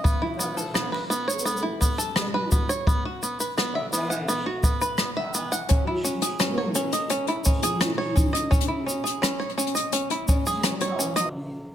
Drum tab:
HH |--------------------------------|--------------------------------|x-----x-x---x-x-x-x---x-x-----x-|-x----x-x-xxxxx-x-x-----x-x---x-|
SH |x---x-x-x---x-xxxx--x-x-x---x-x-|x---x-x-x---x-x-x---x-x-x---x-x-|x---x-x-x---x-x-x---x-x-x---x-x-|x---x-x-x---x-x-x---x-x-x---x-x-|
SD |--------r---------------r-------|--------r---------------r-------|--------r---------------r-------|--------r---------------r-------|
BD |o-------------------o-------o---|o-------------------o-----------|o-------------------o-------o---|o-------------------o-----------|